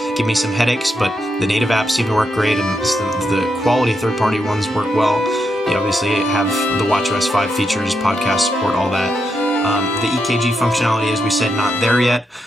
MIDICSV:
0, 0, Header, 1, 4, 480
1, 0, Start_track
1, 0, Key_signature, 0, "major"
1, 0, Tempo, 818554
1, 1403, Time_signature, 4, 2, 24, 8
1, 7135, End_track
2, 0, Start_track
2, 0, Title_t, "Violin"
2, 0, Program_c, 0, 40
2, 3318, Note_on_c, 0, 72, 85
2, 3540, Note_off_c, 0, 72, 0
2, 3557, Note_on_c, 0, 74, 87
2, 3792, Note_off_c, 0, 74, 0
2, 3795, Note_on_c, 0, 76, 97
2, 4031, Note_off_c, 0, 76, 0
2, 4036, Note_on_c, 0, 74, 78
2, 4270, Note_off_c, 0, 74, 0
2, 4273, Note_on_c, 0, 72, 92
2, 4392, Note_on_c, 0, 71, 82
2, 4401, Note_off_c, 0, 72, 0
2, 4515, Note_on_c, 0, 72, 79
2, 4524, Note_off_c, 0, 71, 0
2, 4756, Note_on_c, 0, 74, 95
2, 4765, Note_off_c, 0, 72, 0
2, 4999, Note_on_c, 0, 72, 84
2, 5008, Note_off_c, 0, 74, 0
2, 5241, Note_on_c, 0, 79, 85
2, 5250, Note_off_c, 0, 72, 0
2, 5477, Note_off_c, 0, 79, 0
2, 5480, Note_on_c, 0, 77, 86
2, 5722, Note_on_c, 0, 76, 96
2, 5730, Note_off_c, 0, 77, 0
2, 5965, Note_on_c, 0, 74, 80
2, 5974, Note_off_c, 0, 76, 0
2, 6203, Note_off_c, 0, 74, 0
2, 6206, Note_on_c, 0, 72, 90
2, 6441, Note_off_c, 0, 72, 0
2, 6450, Note_on_c, 0, 74, 79
2, 6688, Note_on_c, 0, 76, 93
2, 6697, Note_off_c, 0, 74, 0
2, 7135, Note_off_c, 0, 76, 0
2, 7135, End_track
3, 0, Start_track
3, 0, Title_t, "Violin"
3, 0, Program_c, 1, 40
3, 0, Note_on_c, 1, 71, 82
3, 202, Note_off_c, 1, 71, 0
3, 205, Note_on_c, 1, 69, 70
3, 441, Note_off_c, 1, 69, 0
3, 446, Note_on_c, 1, 67, 84
3, 493, Note_off_c, 1, 67, 0
3, 566, Note_on_c, 1, 66, 80
3, 685, Note_on_c, 1, 67, 79
3, 694, Note_off_c, 1, 66, 0
3, 921, Note_off_c, 1, 67, 0
3, 924, Note_on_c, 1, 69, 84
3, 1165, Note_on_c, 1, 67, 80
3, 1174, Note_off_c, 1, 69, 0
3, 1403, Note_on_c, 1, 74, 93
3, 1412, Note_off_c, 1, 67, 0
3, 1641, Note_off_c, 1, 74, 0
3, 1645, Note_on_c, 1, 72, 84
3, 1885, Note_on_c, 1, 71, 91
3, 1894, Note_off_c, 1, 72, 0
3, 2122, Note_off_c, 1, 71, 0
3, 2125, Note_on_c, 1, 69, 84
3, 2357, Note_off_c, 1, 69, 0
3, 2366, Note_on_c, 1, 67, 93
3, 2597, Note_off_c, 1, 67, 0
3, 2601, Note_on_c, 1, 69, 90
3, 2835, Note_off_c, 1, 69, 0
3, 2839, Note_on_c, 1, 71, 95
3, 3308, Note_off_c, 1, 71, 0
3, 3320, Note_on_c, 1, 67, 83
3, 3367, Note_off_c, 1, 67, 0
3, 3438, Note_on_c, 1, 65, 71
3, 3555, Note_off_c, 1, 65, 0
3, 3557, Note_on_c, 1, 64, 67
3, 3674, Note_off_c, 1, 64, 0
3, 3680, Note_on_c, 1, 65, 62
3, 3727, Note_off_c, 1, 65, 0
3, 3801, Note_on_c, 1, 67, 85
3, 4280, Note_on_c, 1, 69, 73
3, 4289, Note_off_c, 1, 67, 0
3, 4515, Note_off_c, 1, 69, 0
3, 4519, Note_on_c, 1, 67, 71
3, 4754, Note_off_c, 1, 67, 0
3, 4763, Note_on_c, 1, 65, 80
3, 4996, Note_off_c, 1, 65, 0
3, 5003, Note_on_c, 1, 64, 78
3, 5124, Note_on_c, 1, 65, 68
3, 5133, Note_off_c, 1, 64, 0
3, 5241, Note_off_c, 1, 65, 0
3, 5244, Note_on_c, 1, 67, 87
3, 5360, Note_off_c, 1, 67, 0
3, 5363, Note_on_c, 1, 69, 70
3, 5410, Note_off_c, 1, 69, 0
3, 5483, Note_on_c, 1, 71, 81
3, 5603, Note_on_c, 1, 69, 68
3, 5612, Note_off_c, 1, 71, 0
3, 5727, Note_on_c, 1, 67, 69
3, 5736, Note_off_c, 1, 69, 0
3, 5846, Note_on_c, 1, 65, 74
3, 5855, Note_off_c, 1, 67, 0
3, 5964, Note_on_c, 1, 67, 69
3, 5973, Note_off_c, 1, 65, 0
3, 6084, Note_off_c, 1, 67, 0
3, 6087, Note_on_c, 1, 65, 70
3, 6134, Note_off_c, 1, 65, 0
3, 6204, Note_on_c, 1, 64, 81
3, 6322, Note_off_c, 1, 64, 0
3, 6328, Note_on_c, 1, 62, 71
3, 6442, Note_off_c, 1, 62, 0
3, 6446, Note_on_c, 1, 64, 74
3, 6563, Note_off_c, 1, 64, 0
3, 6566, Note_on_c, 1, 65, 62
3, 6613, Note_off_c, 1, 65, 0
3, 6688, Note_on_c, 1, 67, 68
3, 6809, Note_on_c, 1, 69, 77
3, 6818, Note_off_c, 1, 67, 0
3, 6927, Note_off_c, 1, 69, 0
3, 6931, Note_on_c, 1, 71, 76
3, 7050, Note_on_c, 1, 72, 70
3, 7059, Note_off_c, 1, 71, 0
3, 7135, Note_off_c, 1, 72, 0
3, 7135, End_track
4, 0, Start_track
4, 0, Title_t, "Viola"
4, 0, Program_c, 2, 41
4, 0, Note_on_c, 2, 62, 69
4, 438, Note_off_c, 2, 62, 0
4, 445, Note_on_c, 2, 64, 71
4, 689, Note_on_c, 2, 62, 62
4, 697, Note_off_c, 2, 64, 0
4, 924, Note_on_c, 2, 60, 62
4, 933, Note_off_c, 2, 62, 0
4, 1166, Note_on_c, 2, 59, 58
4, 1175, Note_off_c, 2, 60, 0
4, 1280, Note_off_c, 2, 59, 0
4, 1283, Note_on_c, 2, 60, 67
4, 1400, Note_off_c, 2, 60, 0
4, 1403, Note_on_c, 2, 62, 68
4, 1523, Note_on_c, 2, 64, 65
4, 1532, Note_off_c, 2, 62, 0
4, 1638, Note_off_c, 2, 64, 0
4, 1641, Note_on_c, 2, 66, 71
4, 1756, Note_off_c, 2, 66, 0
4, 1760, Note_on_c, 2, 64, 73
4, 1877, Note_off_c, 2, 64, 0
4, 1882, Note_on_c, 2, 62, 66
4, 2002, Note_on_c, 2, 60, 67
4, 2011, Note_off_c, 2, 62, 0
4, 2123, Note_on_c, 2, 62, 65
4, 2132, Note_off_c, 2, 60, 0
4, 2242, Note_on_c, 2, 60, 60
4, 2251, Note_off_c, 2, 62, 0
4, 2360, Note_off_c, 2, 60, 0
4, 2364, Note_on_c, 2, 59, 71
4, 2478, Note_off_c, 2, 59, 0
4, 2484, Note_on_c, 2, 57, 70
4, 2531, Note_off_c, 2, 57, 0
4, 2604, Note_on_c, 2, 59, 57
4, 2651, Note_off_c, 2, 59, 0
4, 2723, Note_on_c, 2, 60, 75
4, 2842, Note_on_c, 2, 62, 82
4, 2851, Note_off_c, 2, 60, 0
4, 2964, Note_on_c, 2, 64, 70
4, 2973, Note_off_c, 2, 62, 0
4, 3082, Note_on_c, 2, 66, 68
4, 3091, Note_off_c, 2, 64, 0
4, 3200, Note_off_c, 2, 66, 0
4, 3202, Note_on_c, 2, 67, 76
4, 3319, Note_on_c, 2, 64, 82
4, 3328, Note_off_c, 2, 67, 0
4, 3556, Note_off_c, 2, 64, 0
4, 3559, Note_on_c, 2, 62, 81
4, 3797, Note_on_c, 2, 60, 78
4, 3806, Note_off_c, 2, 62, 0
4, 4033, Note_off_c, 2, 60, 0
4, 4036, Note_on_c, 2, 59, 68
4, 4274, Note_on_c, 2, 60, 80
4, 4283, Note_off_c, 2, 59, 0
4, 4510, Note_off_c, 2, 60, 0
4, 4514, Note_on_c, 2, 57, 67
4, 4756, Note_on_c, 2, 59, 82
4, 4765, Note_off_c, 2, 57, 0
4, 4993, Note_off_c, 2, 59, 0
4, 4996, Note_on_c, 2, 60, 66
4, 5233, Note_off_c, 2, 60, 0
4, 5236, Note_on_c, 2, 59, 79
4, 5473, Note_off_c, 2, 59, 0
4, 5480, Note_on_c, 2, 62, 73
4, 5717, Note_off_c, 2, 62, 0
4, 5722, Note_on_c, 2, 64, 72
4, 5966, Note_on_c, 2, 65, 66
4, 5975, Note_off_c, 2, 64, 0
4, 6203, Note_off_c, 2, 65, 0
4, 6206, Note_on_c, 2, 64, 73
4, 6452, Note_on_c, 2, 62, 69
4, 6461, Note_off_c, 2, 64, 0
4, 6689, Note_on_c, 2, 60, 69
4, 6698, Note_off_c, 2, 62, 0
4, 6932, Note_on_c, 2, 59, 68
4, 6941, Note_off_c, 2, 60, 0
4, 7135, Note_off_c, 2, 59, 0
4, 7135, End_track
0, 0, End_of_file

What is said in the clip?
give me some headaches, but the native apps seem to work great, and the, the quality third party ones work well. You obviously have the watchOS five features, podcast support, all that. Um, the EKG functionality, as we said, not there yet,